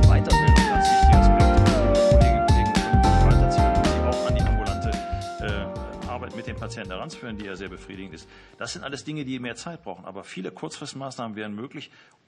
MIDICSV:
0, 0, Header, 1, 6, 480
1, 0, Start_track
1, 0, Key_signature, -2, "minor"
1, 0, Tempo, 545455
1, 992, Time_signature, 4, 2, 24, 8
1, 9657, End_track
2, 0, Start_track
2, 0, Title_t, "Soft synth lead"
2, 0, Program_c, 0, 80
2, 286, Note_on_c, 0, 82, 112
2, 517, Note_on_c, 0, 79, 112
2, 531, Note_off_c, 0, 82, 0
2, 999, Note_on_c, 0, 77, 115
2, 1012, Note_off_c, 0, 79, 0
2, 1466, Note_on_c, 0, 74, 97
2, 1479, Note_off_c, 0, 77, 0
2, 1936, Note_off_c, 0, 74, 0
2, 1941, Note_on_c, 0, 77, 104
2, 2182, Note_on_c, 0, 81, 98
2, 2195, Note_off_c, 0, 77, 0
2, 2430, Note_on_c, 0, 79, 107
2, 2443, Note_off_c, 0, 81, 0
2, 2906, Note_on_c, 0, 77, 116
2, 2919, Note_off_c, 0, 79, 0
2, 3392, Note_on_c, 0, 75, 95
2, 3406, Note_off_c, 0, 77, 0
2, 3864, Note_off_c, 0, 75, 0
2, 3869, Note_on_c, 0, 79, 106
2, 4111, Note_on_c, 0, 77, 104
2, 4124, Note_off_c, 0, 79, 0
2, 4833, Note_on_c, 0, 74, 94
2, 4846, Note_off_c, 0, 77, 0
2, 5312, Note_off_c, 0, 74, 0
2, 5566, Note_on_c, 0, 72, 116
2, 5803, Note_on_c, 0, 70, 111
2, 5816, Note_off_c, 0, 72, 0
2, 6277, Note_off_c, 0, 70, 0
2, 6282, Note_on_c, 0, 70, 95
2, 6521, Note_on_c, 0, 69, 97
2, 6535, Note_off_c, 0, 70, 0
2, 6669, Note_on_c, 0, 67, 88
2, 6682, Note_off_c, 0, 69, 0
2, 8195, Note_off_c, 0, 67, 0
2, 9657, End_track
3, 0, Start_track
3, 0, Title_t, "Grand piano"
3, 0, Program_c, 1, 0
3, 0, Control_c, 1, 64, 127
3, 0, Note_on_c, 1, 55, 82
3, 0, Note_on_c, 1, 58, 74
3, 0, Note_on_c, 1, 63, 77
3, 0, Note_on_c, 1, 70, 95
3, 987, Note_off_c, 1, 55, 0
3, 987, Note_on_c, 1, 55, 74
3, 991, Note_off_c, 1, 58, 0
3, 991, Note_on_c, 1, 58, 65
3, 994, Note_on_c, 1, 62, 70
3, 997, Note_on_c, 1, 65, 68
3, 999, Note_on_c, 1, 69, 86
3, 1002, Control_c, 1, 64, 0
3, 1006, Note_off_c, 1, 63, 0
3, 1008, Note_off_c, 1, 70, 0
3, 1135, Control_c, 1, 64, 127
3, 1160, Note_off_c, 1, 55, 0
3, 1161, Note_off_c, 1, 58, 0
3, 1163, Note_off_c, 1, 62, 0
3, 1165, Note_off_c, 1, 65, 0
3, 1166, Note_off_c, 1, 69, 0
3, 1228, Note_on_c, 1, 55, 82
3, 1231, Note_on_c, 1, 58, 76
3, 1232, Note_on_c, 1, 62, 74
3, 1236, Note_on_c, 1, 65, 76
3, 1238, Note_on_c, 1, 72, 85
3, 1840, Note_off_c, 1, 55, 0
3, 1841, Note_off_c, 1, 58, 0
3, 1842, Note_off_c, 1, 62, 0
3, 1844, Note_off_c, 1, 65, 0
3, 1845, Note_off_c, 1, 72, 0
3, 2670, Note_on_c, 1, 55, 84
3, 2671, Note_on_c, 1, 60, 70
3, 2675, Note_on_c, 1, 63, 74
3, 2679, Note_on_c, 1, 69, 90
3, 2680, Note_on_c, 1, 65, 73
3, 2682, Control_c, 1, 64, 0
3, 2834, Control_c, 1, 64, 127
3, 3080, Note_off_c, 1, 55, 0
3, 3080, Note_off_c, 1, 60, 0
3, 3082, Note_off_c, 1, 63, 0
3, 3084, Note_off_c, 1, 65, 0
3, 3084, Note_off_c, 1, 69, 0
3, 3147, Note_on_c, 1, 60, 76
3, 3148, Note_on_c, 1, 55, 84
3, 3153, Note_on_c, 1, 63, 80
3, 3153, Note_on_c, 1, 65, 78
3, 3157, Note_on_c, 1, 69, 87
3, 3759, Note_off_c, 1, 60, 0
3, 3760, Note_off_c, 1, 55, 0
3, 3762, Note_off_c, 1, 63, 0
3, 3763, Note_off_c, 1, 65, 0
3, 3764, Note_off_c, 1, 69, 0
3, 4828, Note_on_c, 1, 55, 74
3, 4832, Note_on_c, 1, 58, 71
3, 4834, Note_on_c, 1, 62, 68
3, 4837, Note_on_c, 1, 65, 68
3, 4838, Note_on_c, 1, 70, 84
3, 4844, Control_c, 1, 64, 0
3, 5000, Note_off_c, 1, 55, 0
3, 5002, Note_off_c, 1, 58, 0
3, 5003, Note_off_c, 1, 62, 0
3, 5004, Note_off_c, 1, 65, 0
3, 5005, Note_off_c, 1, 70, 0
3, 5015, Control_c, 1, 64, 127
3, 5067, Note_on_c, 1, 55, 78
3, 5068, Note_on_c, 1, 58, 74
3, 5070, Note_on_c, 1, 62, 75
3, 5073, Note_on_c, 1, 65, 77
3, 5076, Note_on_c, 1, 69, 92
3, 5680, Note_off_c, 1, 55, 0
3, 5680, Note_off_c, 1, 58, 0
3, 5681, Note_off_c, 1, 62, 0
3, 5683, Note_off_c, 1, 65, 0
3, 5684, Note_off_c, 1, 69, 0
3, 6746, Note_on_c, 1, 55, 72
3, 6751, Note_on_c, 1, 58, 68
3, 6752, Note_on_c, 1, 62, 68
3, 6753, Note_on_c, 1, 65, 70
3, 6758, Note_on_c, 1, 70, 83
3, 6762, Control_c, 1, 64, 0
3, 6912, Control_c, 1, 64, 127
3, 6919, Note_off_c, 1, 55, 0
3, 6921, Note_off_c, 1, 58, 0
3, 6922, Note_off_c, 1, 62, 0
3, 6923, Note_off_c, 1, 65, 0
3, 6925, Note_off_c, 1, 70, 0
3, 6986, Note_on_c, 1, 55, 81
3, 6989, Note_on_c, 1, 58, 71
3, 6990, Note_on_c, 1, 62, 78
3, 6995, Note_on_c, 1, 65, 73
3, 6995, Note_on_c, 1, 70, 93
3, 7599, Note_off_c, 1, 55, 0
3, 7601, Note_off_c, 1, 58, 0
3, 7601, Note_off_c, 1, 62, 0
3, 7603, Note_off_c, 1, 65, 0
3, 7603, Note_off_c, 1, 70, 0
3, 8681, Control_c, 1, 64, 0
3, 9657, End_track
4, 0, Start_track
4, 0, Title_t, "Upright bass"
4, 0, Program_c, 2, 32
4, 34, Note_on_c, 2, 43, 100
4, 157, Note_off_c, 2, 43, 0
4, 275, Note_on_c, 2, 51, 99
4, 397, Note_off_c, 2, 51, 0
4, 662, Note_on_c, 2, 39, 91
4, 735, Note_off_c, 2, 39, 0
4, 904, Note_on_c, 2, 38, 91
4, 976, Note_off_c, 2, 38, 0
4, 992, Note_on_c, 2, 31, 116
4, 1116, Note_off_c, 2, 31, 0
4, 1383, Note_on_c, 2, 43, 104
4, 1456, Note_off_c, 2, 43, 0
4, 1471, Note_on_c, 2, 31, 98
4, 1668, Note_off_c, 2, 31, 0
4, 1861, Note_on_c, 2, 34, 89
4, 1935, Note_off_c, 2, 34, 0
4, 1951, Note_on_c, 2, 38, 107
4, 2075, Note_off_c, 2, 38, 0
4, 2195, Note_on_c, 2, 43, 107
4, 2317, Note_off_c, 2, 43, 0
4, 2583, Note_on_c, 2, 31, 97
4, 2656, Note_off_c, 2, 31, 0
4, 2680, Note_on_c, 2, 29, 103
4, 2996, Note_off_c, 2, 29, 0
4, 3310, Note_on_c, 2, 41, 102
4, 3380, Note_off_c, 2, 41, 0
4, 3395, Note_on_c, 2, 39, 95
4, 3590, Note_off_c, 2, 39, 0
4, 3780, Note_on_c, 2, 29, 90
4, 3854, Note_off_c, 2, 29, 0
4, 3870, Note_on_c, 2, 31, 106
4, 3994, Note_off_c, 2, 31, 0
4, 4115, Note_on_c, 2, 41, 108
4, 4237, Note_off_c, 2, 41, 0
4, 4508, Note_on_c, 2, 43, 96
4, 4578, Note_off_c, 2, 43, 0
4, 4750, Note_on_c, 2, 36, 93
4, 4820, Note_off_c, 2, 36, 0
4, 4828, Note_on_c, 2, 41, 119
4, 4953, Note_off_c, 2, 41, 0
4, 5227, Note_on_c, 2, 53, 112
4, 5298, Note_off_c, 2, 53, 0
4, 5318, Note_on_c, 2, 41, 89
4, 5512, Note_off_c, 2, 41, 0
4, 5701, Note_on_c, 2, 43, 91
4, 5774, Note_off_c, 2, 43, 0
4, 5793, Note_on_c, 2, 46, 118
4, 5916, Note_off_c, 2, 46, 0
4, 6034, Note_on_c, 2, 53, 99
4, 6157, Note_off_c, 2, 53, 0
4, 6424, Note_on_c, 2, 41, 88
4, 6496, Note_off_c, 2, 41, 0
4, 6664, Note_on_c, 2, 38, 91
4, 6736, Note_off_c, 2, 38, 0
4, 6750, Note_on_c, 2, 31, 115
4, 6874, Note_off_c, 2, 31, 0
4, 7143, Note_on_c, 2, 43, 107
4, 7216, Note_off_c, 2, 43, 0
4, 7229, Note_on_c, 2, 31, 105
4, 7426, Note_off_c, 2, 31, 0
4, 7621, Note_on_c, 2, 34, 90
4, 7694, Note_off_c, 2, 34, 0
4, 7712, Note_on_c, 2, 43, 114
4, 7835, Note_off_c, 2, 43, 0
4, 7859, Note_on_c, 2, 43, 91
4, 7933, Note_off_c, 2, 43, 0
4, 8102, Note_on_c, 2, 31, 102
4, 8175, Note_off_c, 2, 31, 0
4, 8345, Note_on_c, 2, 43, 98
4, 8417, Note_off_c, 2, 43, 0
4, 8582, Note_on_c, 2, 38, 95
4, 8655, Note_off_c, 2, 38, 0
4, 9657, End_track
5, 0, Start_track
5, 0, Title_t, "Muted upright bass strokes"
5, 513, Note_on_c, 9, 29, 47
5, 601, Note_off_c, 9, 29, 0
5, 1234, Note_on_c, 9, 29, 50
5, 1322, Note_off_c, 9, 29, 0
5, 2434, Note_on_c, 9, 29, 47
5, 2522, Note_off_c, 9, 29, 0
5, 3152, Note_on_c, 9, 29, 53
5, 3240, Note_off_c, 9, 29, 0
5, 4360, Note_on_c, 9, 29, 52
5, 4448, Note_off_c, 9, 29, 0
5, 5067, Note_on_c, 9, 29, 53
5, 5155, Note_off_c, 9, 29, 0
5, 6276, Note_on_c, 9, 29, 50
5, 6364, Note_off_c, 9, 29, 0
5, 6988, Note_on_c, 9, 29, 55
5, 7076, Note_off_c, 9, 29, 0
5, 9657, End_track
6, 0, Start_track
6, 0, Title_t, "Drums"
6, 26, Note_on_c, 9, 42, 78
6, 27, Note_on_c, 9, 54, 64
6, 32, Note_on_c, 9, 36, 99
6, 114, Note_off_c, 9, 42, 0
6, 115, Note_off_c, 9, 54, 0
6, 120, Note_off_c, 9, 36, 0
6, 264, Note_on_c, 9, 42, 90
6, 267, Note_on_c, 9, 54, 78
6, 352, Note_off_c, 9, 42, 0
6, 355, Note_off_c, 9, 54, 0
6, 418, Note_on_c, 9, 42, 55
6, 422, Note_on_c, 9, 36, 103
6, 502, Note_on_c, 9, 39, 94
6, 506, Note_off_c, 9, 42, 0
6, 507, Note_on_c, 9, 38, 109
6, 507, Note_on_c, 9, 54, 105
6, 508, Note_on_c, 9, 42, 80
6, 510, Note_off_c, 9, 36, 0
6, 590, Note_off_c, 9, 39, 0
6, 595, Note_off_c, 9, 38, 0
6, 595, Note_off_c, 9, 54, 0
6, 596, Note_off_c, 9, 42, 0
6, 746, Note_on_c, 9, 46, 67
6, 747, Note_on_c, 9, 54, 75
6, 834, Note_off_c, 9, 46, 0
6, 835, Note_off_c, 9, 54, 0
6, 903, Note_on_c, 9, 42, 54
6, 991, Note_off_c, 9, 42, 0
6, 991, Note_on_c, 9, 36, 121
6, 991, Note_on_c, 9, 42, 67
6, 992, Note_on_c, 9, 54, 67
6, 1079, Note_off_c, 9, 36, 0
6, 1079, Note_off_c, 9, 42, 0
6, 1080, Note_off_c, 9, 54, 0
6, 1231, Note_on_c, 9, 36, 100
6, 1231, Note_on_c, 9, 42, 71
6, 1231, Note_on_c, 9, 54, 63
6, 1319, Note_off_c, 9, 36, 0
6, 1319, Note_off_c, 9, 42, 0
6, 1319, Note_off_c, 9, 54, 0
6, 1384, Note_on_c, 9, 42, 54
6, 1468, Note_on_c, 9, 39, 77
6, 1469, Note_off_c, 9, 39, 0
6, 1469, Note_on_c, 9, 39, 96
6, 1471, Note_off_c, 9, 42, 0
6, 1471, Note_on_c, 9, 42, 71
6, 1472, Note_on_c, 9, 54, 101
6, 1475, Note_on_c, 9, 38, 108
6, 1557, Note_off_c, 9, 39, 0
6, 1559, Note_off_c, 9, 42, 0
6, 1560, Note_off_c, 9, 54, 0
6, 1563, Note_off_c, 9, 38, 0
6, 1715, Note_on_c, 9, 46, 76
6, 1803, Note_off_c, 9, 46, 0
6, 1860, Note_on_c, 9, 42, 62
6, 1862, Note_on_c, 9, 36, 99
6, 1947, Note_off_c, 9, 42, 0
6, 1947, Note_on_c, 9, 42, 71
6, 1948, Note_on_c, 9, 54, 63
6, 1950, Note_off_c, 9, 36, 0
6, 1951, Note_on_c, 9, 36, 103
6, 2035, Note_off_c, 9, 42, 0
6, 2036, Note_off_c, 9, 54, 0
6, 2039, Note_off_c, 9, 36, 0
6, 2186, Note_on_c, 9, 42, 90
6, 2189, Note_on_c, 9, 54, 81
6, 2192, Note_on_c, 9, 36, 112
6, 2274, Note_off_c, 9, 42, 0
6, 2277, Note_off_c, 9, 54, 0
6, 2280, Note_off_c, 9, 36, 0
6, 2338, Note_on_c, 9, 42, 52
6, 2425, Note_on_c, 9, 39, 91
6, 2426, Note_off_c, 9, 42, 0
6, 2431, Note_off_c, 9, 39, 0
6, 2431, Note_on_c, 9, 38, 122
6, 2431, Note_on_c, 9, 39, 87
6, 2431, Note_on_c, 9, 54, 98
6, 2432, Note_on_c, 9, 42, 81
6, 2519, Note_off_c, 9, 38, 0
6, 2519, Note_off_c, 9, 39, 0
6, 2519, Note_off_c, 9, 54, 0
6, 2520, Note_off_c, 9, 42, 0
6, 2581, Note_on_c, 9, 36, 95
6, 2669, Note_off_c, 9, 36, 0
6, 2670, Note_on_c, 9, 46, 71
6, 2671, Note_on_c, 9, 54, 69
6, 2758, Note_off_c, 9, 46, 0
6, 2759, Note_off_c, 9, 54, 0
6, 2822, Note_on_c, 9, 42, 54
6, 2909, Note_on_c, 9, 36, 119
6, 2910, Note_off_c, 9, 42, 0
6, 2910, Note_on_c, 9, 42, 73
6, 2911, Note_on_c, 9, 54, 69
6, 2997, Note_off_c, 9, 36, 0
6, 2998, Note_off_c, 9, 42, 0
6, 2999, Note_off_c, 9, 54, 0
6, 3149, Note_on_c, 9, 36, 100
6, 3149, Note_on_c, 9, 54, 65
6, 3150, Note_on_c, 9, 42, 75
6, 3237, Note_off_c, 9, 36, 0
6, 3237, Note_off_c, 9, 54, 0
6, 3238, Note_off_c, 9, 42, 0
6, 3301, Note_on_c, 9, 42, 55
6, 3385, Note_on_c, 9, 39, 93
6, 3387, Note_off_c, 9, 42, 0
6, 3387, Note_on_c, 9, 42, 74
6, 3388, Note_on_c, 9, 54, 103
6, 3390, Note_off_c, 9, 39, 0
6, 3390, Note_on_c, 9, 38, 126
6, 3390, Note_on_c, 9, 39, 72
6, 3475, Note_off_c, 9, 42, 0
6, 3476, Note_off_c, 9, 54, 0
6, 3478, Note_off_c, 9, 38, 0
6, 3478, Note_off_c, 9, 39, 0
6, 3629, Note_on_c, 9, 46, 78
6, 3717, Note_off_c, 9, 46, 0
6, 3777, Note_on_c, 9, 42, 57
6, 3779, Note_on_c, 9, 36, 99
6, 3864, Note_off_c, 9, 42, 0
6, 3864, Note_on_c, 9, 42, 81
6, 3866, Note_on_c, 9, 54, 69
6, 3867, Note_off_c, 9, 36, 0
6, 3869, Note_on_c, 9, 36, 99
6, 3952, Note_off_c, 9, 42, 0
6, 3954, Note_off_c, 9, 54, 0
6, 3957, Note_off_c, 9, 36, 0
6, 4104, Note_on_c, 9, 42, 87
6, 4107, Note_on_c, 9, 54, 77
6, 4192, Note_off_c, 9, 42, 0
6, 4195, Note_off_c, 9, 54, 0
6, 4256, Note_on_c, 9, 42, 54
6, 4260, Note_on_c, 9, 36, 100
6, 4340, Note_on_c, 9, 39, 93
6, 4344, Note_off_c, 9, 42, 0
6, 4345, Note_on_c, 9, 54, 103
6, 4346, Note_on_c, 9, 38, 111
6, 4346, Note_on_c, 9, 42, 84
6, 4347, Note_off_c, 9, 39, 0
6, 4347, Note_on_c, 9, 39, 87
6, 4348, Note_off_c, 9, 36, 0
6, 4433, Note_off_c, 9, 54, 0
6, 4434, Note_off_c, 9, 38, 0
6, 4434, Note_off_c, 9, 42, 0
6, 4435, Note_off_c, 9, 39, 0
6, 4587, Note_on_c, 9, 46, 70
6, 4588, Note_on_c, 9, 54, 71
6, 4675, Note_off_c, 9, 46, 0
6, 4676, Note_off_c, 9, 54, 0
6, 4738, Note_on_c, 9, 42, 53
6, 4826, Note_off_c, 9, 42, 0
6, 4826, Note_on_c, 9, 42, 77
6, 4827, Note_on_c, 9, 36, 127
6, 4827, Note_on_c, 9, 54, 68
6, 4914, Note_off_c, 9, 42, 0
6, 4915, Note_off_c, 9, 36, 0
6, 4915, Note_off_c, 9, 54, 0
6, 5066, Note_on_c, 9, 54, 62
6, 5067, Note_on_c, 9, 42, 68
6, 5068, Note_on_c, 9, 36, 100
6, 5154, Note_off_c, 9, 54, 0
6, 5155, Note_off_c, 9, 42, 0
6, 5156, Note_off_c, 9, 36, 0
6, 5219, Note_on_c, 9, 42, 56
6, 5302, Note_on_c, 9, 39, 96
6, 5304, Note_off_c, 9, 42, 0
6, 5304, Note_on_c, 9, 42, 74
6, 5305, Note_on_c, 9, 54, 99
6, 5306, Note_off_c, 9, 39, 0
6, 5306, Note_on_c, 9, 39, 83
6, 5308, Note_on_c, 9, 38, 117
6, 5392, Note_off_c, 9, 42, 0
6, 5393, Note_off_c, 9, 54, 0
6, 5394, Note_off_c, 9, 39, 0
6, 5396, Note_off_c, 9, 38, 0
6, 5547, Note_on_c, 9, 46, 82
6, 5635, Note_off_c, 9, 46, 0
6, 5697, Note_on_c, 9, 42, 59
6, 5699, Note_on_c, 9, 36, 93
6, 5785, Note_off_c, 9, 42, 0
6, 5786, Note_on_c, 9, 42, 78
6, 5787, Note_off_c, 9, 36, 0
6, 5788, Note_on_c, 9, 54, 69
6, 5789, Note_on_c, 9, 36, 92
6, 5874, Note_off_c, 9, 42, 0
6, 5876, Note_off_c, 9, 54, 0
6, 5877, Note_off_c, 9, 36, 0
6, 6024, Note_on_c, 9, 42, 86
6, 6027, Note_on_c, 9, 54, 79
6, 6030, Note_on_c, 9, 36, 104
6, 6112, Note_off_c, 9, 42, 0
6, 6115, Note_off_c, 9, 54, 0
6, 6118, Note_off_c, 9, 36, 0
6, 6181, Note_on_c, 9, 42, 52
6, 6265, Note_on_c, 9, 39, 92
6, 6268, Note_off_c, 9, 39, 0
6, 6268, Note_on_c, 9, 39, 83
6, 6269, Note_off_c, 9, 42, 0
6, 6270, Note_on_c, 9, 54, 90
6, 6271, Note_on_c, 9, 38, 112
6, 6271, Note_on_c, 9, 42, 86
6, 6356, Note_off_c, 9, 39, 0
6, 6358, Note_off_c, 9, 54, 0
6, 6359, Note_off_c, 9, 38, 0
6, 6359, Note_off_c, 9, 42, 0
6, 6421, Note_on_c, 9, 36, 99
6, 6506, Note_on_c, 9, 46, 75
6, 6507, Note_on_c, 9, 54, 73
6, 6509, Note_off_c, 9, 36, 0
6, 6594, Note_off_c, 9, 46, 0
6, 6595, Note_off_c, 9, 54, 0
6, 6658, Note_on_c, 9, 42, 57
6, 6745, Note_off_c, 9, 42, 0
6, 6745, Note_on_c, 9, 42, 79
6, 6746, Note_on_c, 9, 54, 68
6, 6747, Note_on_c, 9, 36, 120
6, 6833, Note_off_c, 9, 42, 0
6, 6834, Note_off_c, 9, 54, 0
6, 6835, Note_off_c, 9, 36, 0
6, 6987, Note_on_c, 9, 38, 65
6, 6987, Note_on_c, 9, 42, 71
6, 6987, Note_on_c, 9, 54, 70
6, 6988, Note_on_c, 9, 36, 103
6, 7075, Note_off_c, 9, 38, 0
6, 7075, Note_off_c, 9, 42, 0
6, 7075, Note_off_c, 9, 54, 0
6, 7076, Note_off_c, 9, 36, 0
6, 7138, Note_on_c, 9, 42, 54
6, 7142, Note_on_c, 9, 36, 101
6, 7223, Note_on_c, 9, 39, 87
6, 7225, Note_off_c, 9, 42, 0
6, 7225, Note_on_c, 9, 42, 79
6, 7226, Note_on_c, 9, 54, 96
6, 7228, Note_on_c, 9, 38, 121
6, 7230, Note_off_c, 9, 36, 0
6, 7234, Note_off_c, 9, 39, 0
6, 7234, Note_on_c, 9, 39, 76
6, 7313, Note_off_c, 9, 42, 0
6, 7314, Note_off_c, 9, 54, 0
6, 7316, Note_off_c, 9, 38, 0
6, 7322, Note_off_c, 9, 39, 0
6, 7470, Note_on_c, 9, 46, 81
6, 7558, Note_off_c, 9, 46, 0
6, 7616, Note_on_c, 9, 42, 57
6, 7620, Note_on_c, 9, 36, 95
6, 7704, Note_off_c, 9, 42, 0
6, 7708, Note_off_c, 9, 36, 0
6, 7708, Note_on_c, 9, 42, 80
6, 7710, Note_on_c, 9, 36, 100
6, 7710, Note_on_c, 9, 54, 71
6, 7796, Note_off_c, 9, 42, 0
6, 7798, Note_off_c, 9, 36, 0
6, 7798, Note_off_c, 9, 54, 0
6, 7949, Note_on_c, 9, 42, 86
6, 7952, Note_on_c, 9, 54, 79
6, 7954, Note_on_c, 9, 39, 64
6, 8037, Note_off_c, 9, 42, 0
6, 8040, Note_off_c, 9, 54, 0
6, 8042, Note_off_c, 9, 39, 0
6, 8099, Note_on_c, 9, 42, 53
6, 8101, Note_on_c, 9, 36, 100
6, 8187, Note_off_c, 9, 42, 0
6, 8189, Note_off_c, 9, 36, 0
6, 8189, Note_on_c, 9, 39, 87
6, 8191, Note_on_c, 9, 36, 65
6, 8193, Note_on_c, 9, 42, 85
6, 8277, Note_off_c, 9, 39, 0
6, 8279, Note_off_c, 9, 36, 0
6, 8281, Note_off_c, 9, 42, 0
6, 8342, Note_on_c, 9, 36, 70
6, 8428, Note_on_c, 9, 46, 73
6, 8430, Note_off_c, 9, 36, 0
6, 8430, Note_on_c, 9, 36, 105
6, 8516, Note_off_c, 9, 46, 0
6, 8518, Note_off_c, 9, 36, 0
6, 8579, Note_on_c, 9, 42, 55
6, 8581, Note_on_c, 9, 36, 102
6, 8667, Note_off_c, 9, 42, 0
6, 8669, Note_off_c, 9, 36, 0
6, 9657, End_track
0, 0, End_of_file